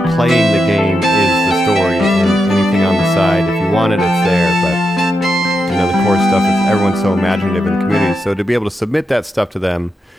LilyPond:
<<
  \new Staff \with { instrumentName = "Violin" } { \time 4/4 \key a \minor \tempo 4 = 122 r8 e''4 r8 a''4 g''8 e''8 | e''8 d''8 d''8 e''2 r8 | g''8 a''4. a''8 c'''4 g''8~ | g''2. r4 |
a''8 r2. r8 | }
  \new Staff \with { instrumentName = "Clean electric guitar" } { \time 4/4 \key a \minor e8 c'8 e'8 a'8 c'8 e'8 a'8 c'8 | g8 b8 d'8 a'8 e8 e'8 a'8 c'8 | <f a'>8 f'8 a'8 f'8 c'8 a'8 c'8 f'8 | <g e'>8 b8 e'8 b8 g8 d'16 e'16 g8 b8 |
<e c' e'>8 r2. r8 | }
>>